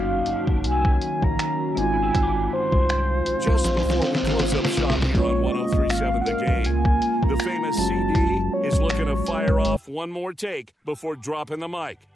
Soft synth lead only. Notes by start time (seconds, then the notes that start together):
Already playing: F5
0.28 F5
0.66 G#5
1.24 A#5
1.78 G#5
2.53 C5
5.16 C#5
5.47 D5
5.53 D#5
5.91 F5
6.21 F#5
6.29 F5
6.66 G#5
7.24 A#5
7.79 A5
8.53 C#5